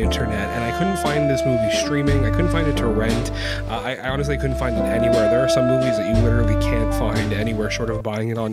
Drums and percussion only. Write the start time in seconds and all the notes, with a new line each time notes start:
0.04 brush sweep
1.05 brush sweep, snare, hi-hat pedal
1.73 snare
2.06 brush sweep, snare
3.09 brush sweep, snare, hi-hat pedal
4.10 brush sweep
5.12 brush sweep, snare, hi-hat pedal
5.81 snare
6.14 brush sweep, snare
7.15 brush sweep, snare, hi-hat pedal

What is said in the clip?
internet, and I couldn't find this movie streaming. I couldn't find it to rent. Uh, I, I, honestly couldn't find it anywhere. There are some movies that you literally can't find anywhere short of buying it on